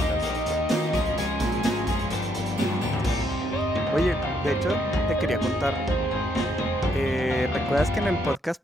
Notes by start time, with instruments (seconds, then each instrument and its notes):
0.00 picked electric bass D#2, overdriven electric guitar D#3, clean electric guitar A#3 D#4 G4, analog synth lead D#5, tambourine
0.22 picked electric bass A#1, overdriven electric guitar D#3, clean electric guitar A#3 D#4 G4, analog synth lead D#5, closed hi-hat, tambourine
0.34 closed hi-hat
0.46 picked electric bass D#2, closed hi-hat
0.69 overdriven electric guitar D#3, picked electric bass D#3, clean electric guitar A#3 D#4 G4, snare, closed hi-hat, tambourine
0.82 closed hi-hat
0.92 picked electric bass C#2, overdriven electric guitar C#3 C#4 F4, clean electric guitar F3 G#3 D#4 G#4, kick, snare, closed hi-hat, tambourine
1.05 closed hi-hat
1.16 picked electric bass C#2, overdriven electric guitar C#3 C#4 F4, clean electric guitar F3 G#3 D#4 G#4, analog synth lead G#5, closed hi-hat, tambourine
1.40 picked electric bass A#2, kick, snare, closed hi-hat, tambourine
1.52 closed hi-hat
1.63 picked electric bass G#1, overdriven electric guitar C#3 C#4 F4, clean electric guitar F3 G#3 D#4 G#4, snare, closed hi-hat, tambourine
1.76 closed hi-hat
1.87 picked electric bass F#1, overdriven electric guitar C#3 C#4 F4, clean electric guitar F3 G#3 D#4 G#4, kick, closed hi-hat, tambourine
1.99 closed hi-hat
2.10 picked electric bass G1, overdriven electric guitar G2 D3 G3, clean electric guitar F3 B3 D4 G4, closed hi-hat, tambourine
2.22 closed hi-hat
2.34 picked electric bass G1, closed hi-hat, tambourine
2.46 closed hi-hat
2.58 overdriven electric guitar G2 D3 G3, picked electric bass G2, clean electric guitar F3 B3 D4 G4, snare, tambourine
2.69 high tom
2.80 picked electric bass D2, overdriven electric guitar G2 D3 G3, clean electric guitar F3 B3 D4 G4, mid tom, tambourine
2.93 floor tom
3.04 picked electric bass C2, overdriven electric guitar C3, clean electric guitar G3 C4 D#4 G4, kick, floor tom, crash
3.28 clean electric guitar C4 D#4 G4
3.40 floor tom
3.51 picked electric bass G1, clean electric guitar G3 C4 D#4 G4, analog synth lead D#5
3.75 overdriven electric guitar D#3, clean electric guitar G3 C4 D#4 G4, mid tom
3.87 floor tom
3.98 picked electric bass C2, clean electric guitar G3 C4 D#4 G4, kick
4.22 picked electric bass C2, clean electric guitar C4 D#4 G4, analog synth lead F5, floor tom
4.45 picked electric bass G1, overdriven electric guitar D#3, clean electric guitar G3 C4 D#4 G4, analog synth lead C5, floor tom
4.70 clean electric guitar G3 C4 D#4 G4, analog synth lead D#5, mid tom
4.91 picked electric bass G#1, overdriven electric guitar G#2, clean electric guitar C4 D#4 G#4, kick, floor tom
5.15 picked electric bass G#1, clean electric guitar D#4 G#4, analog synth lead D#5
5.28 floor tom
5.39 picked electric bass G#1, clean electric guitar C4 D#4 G#4, snare
5.64 overdriven electric guitar G#3, clean electric guitar C4 D#4 G#4, analog synth lead F5
5.75 floor tom
5.88 picked electric bass D#2, clean electric guitar C4 D#4 G#4, analog synth lead C5, kick
6.11 picked electric bass G#1, clean electric guitar D#4 G#4, floor tom
6.35 picked electric bass G#1, overdriven electric guitar G#3, clean electric guitar C4 D#4 G#4, snare, floor tom, mid tom
6.58 picked electric bass F1, clean electric guitar C4 D#4 G#4, mid tom
6.82 picked electric bass G1, overdriven electric guitar G2, clean electric guitar F3 B3 D4 G4, kick, floor tom
7.06 clean electric guitar B3 D4 G4
7.18 floor tom
7.28 picked electric bass D2, clean electric guitar F3 B3 D4 G4, analog synth lead F5
7.52 clean electric guitar F3 B3 D4 G4, mid tom
7.66 floor tom
7.76 picked electric bass G1, clean electric guitar F3 B3 D4 G4, overdriven electric guitar G3, kick
7.99 picked electric bass G1, clean electric guitar B3 D4 G4, analog synth lead F5, floor tom
8.24 picked electric bass D2, clean electric guitar F3 B3 D4 G4, analog synth lead B4, floor tom